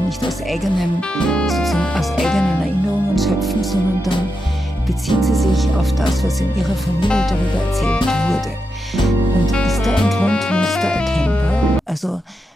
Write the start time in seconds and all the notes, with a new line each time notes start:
Already playing: G1 E3 G3 A3 C4 D4 E4 C5 E5 A5
0.22 brush sweep, snare, hi-hat pedal
0.88 muted upright bass stroke
1.03 G4
1.15 D3 F3
1.20 D2 G#3 C4 F5 G#5, brush sweep, snare
1.25 D4 G#4
1.50 F4
1.73 D4
2.00 A#3
2.18 brush sweep, snare, hi-hat pedal
2.24 C4
3.09 F3 D#4
3.15 G1 G3 B3 B4 G5, brush sweep
3.21 D4
4.11 brush sweep, snare, hi-hat pedal
4.45 D2
4.77 B1
5.07 C2 D#3 G3 A#3 C4 A#5, brush sweep, snare
5.11 D4 C5 D5
6.05 brush sweep, snare, hi-hat pedal
7.02 G1 D5, brush sweep, snare
7.10 C4
7.34 D#3
7.57 G3
7.83 A#3
8.01 G#1, brush sweep, snare, hi-hat pedal
8.07 C4
8.94 F3 G3
8.98 G1 A#3 G4 C#5 F5, brush sweep, snare
9.02 C#4 F4
9.53 C#4
9.79 A3
9.96 G2, brush sweep, snare, hi-hat pedal
10.02 A#3
10.28 C#4
10.51 D#4
10.62 snare
10.76 F4
10.95 C2 G#4 C5 D#5, brush sweep
11.00 E4
11.27 G#3
11.50 C4
11.63 E3 G#3 A#3 C4 D#4